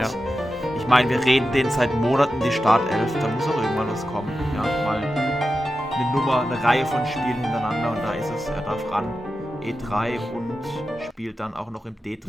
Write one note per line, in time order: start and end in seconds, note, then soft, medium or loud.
0.00 0.11 G4 medium
0.12 0.30 G3 medium
0.12 0.24 A#4 loud
0.26 0.38 C5 medium
0.38 0.56 F3 medium
0.38 0.50 D5 loud
0.51 0.63 C5 loud
0.63 0.81 D#3 medium
0.63 0.75 A#4 loud
0.78 0.89 A4 medium
0.89 1.07 D3 medium
0.89 1.01 G4 loud
1.02 1.14 A#4 loud
1.15 1.33 C3 medium
1.15 1.27 A4 loud
1.27 1.39 G4 loud
1.39 1.57 A#2 medium
1.39 1.51 F4 loud
1.51 1.64 G4 medium
1.64 2.19 D3 medium
1.64 1.77 A4 loud
1.79 1.90 A#4 loud
1.90 2.02 A4 loud
2.04 2.15 G4 loud
2.15 2.27 A4 loud
2.30 2.41 A#4 medium
2.41 2.58 E3 medium
2.41 2.52 C#5 loud
2.55 2.66 A4 medium
2.68 2.84 F#3 medium
2.68 2.78 B4 loud
2.79 2.90 A4 loud
2.90 3.08 E3 loud
2.90 3.03 G4 loud
3.02 3.14 F#4 medium
3.14 3.68 D3 loud
3.14 3.27 F4 loud
3.27 3.39 A4 loud
3.39 3.52 A#4 loud
3.51 3.64 A4 loud
3.64 3.76 G4 loud
3.76 3.89 F4 medium
3.87 4.15 F3 loud
4.27 4.39 D#3 medium
4.39 4.51 D3 loud
4.52 4.63 C3 medium
4.63 4.90 D#3 medium
4.63 4.99 C5 loud
4.63 4.95 F5 loud
5.02 5.14 D3 medium
5.02 5.14 D#5 medium
5.16 5.27 C3 loud
5.16 5.39 D5 medium
5.16 5.40 F5 loud
5.27 5.91 D3 medium
5.41 5.64 D#5 medium
5.41 5.65 G5 loud
5.65 5.78 A5 loud
5.79 5.91 C6 medium
5.91 6.15 G5 loud
5.91 6.12 A#5 loud
6.16 6.34 D#3 medium
6.16 6.23 C6 loud
6.22 6.29 A#5 loud
6.31 6.53 A5 medium
6.31 6.54 C6 loud
6.42 6.59 F3 medium
6.55 6.66 A5 loud
6.66 6.84 D#3 medium
6.66 6.90 D#5 medium
6.66 6.91 G5 loud
6.91 7.09 D3 medium
6.91 7.14 D5 medium
6.91 7.16 F#5 loud
7.16 7.34 C3 medium
7.16 7.40 F#5 medium
7.16 7.41 A5 loud
7.43 7.61 D3 medium
7.43 7.55 G5 loud
7.58 7.69 F#5 loud
7.70 7.88 D#3 medium
7.70 7.82 F5 loud
7.84 7.95 D#5 medium
7.95 8.13 F3 medium
7.95 8.07 D5 loud
8.07 8.20 C5 loud
8.21 8.39 D#3 medium
8.21 8.33 A#4 medium
8.31 8.44 C5 medium
8.46 8.65 D3 medium
8.46 8.71 A4 medium
8.46 8.68 D5 medium
8.70 8.90 A3 medium
8.70 8.84 C5 medium
8.85 8.98 A#4 medium
8.98 9.18 F#3 medium
8.98 9.24 F#4 medium
8.98 9.25 A4 medium
9.24 9.37 G3 medium
9.24 10.58 D4 medium
9.24 10.40 G4 medium
9.39 9.52 D#3 medium
9.52 9.65 D3 medium
9.67 9.80 C3 medium
9.82 9.94 A#2 medium
9.96 10.08 A2 medium
10.08 10.37 A#2 medium
10.08 10.21 A4 medium
10.21 10.34 C5 medium
10.34 10.48 A#4 medium
10.48 10.61 C3 medium
10.48 10.62 A4 medium
10.63 10.75 D3 medium
10.63 10.76 A#4 medium
10.75 10.87 D#3 medium
10.75 10.88 C5 medium
10.88 11.11 A#3 medium
10.88 11.01 D5 medium
11.00 11.11 D#5 medium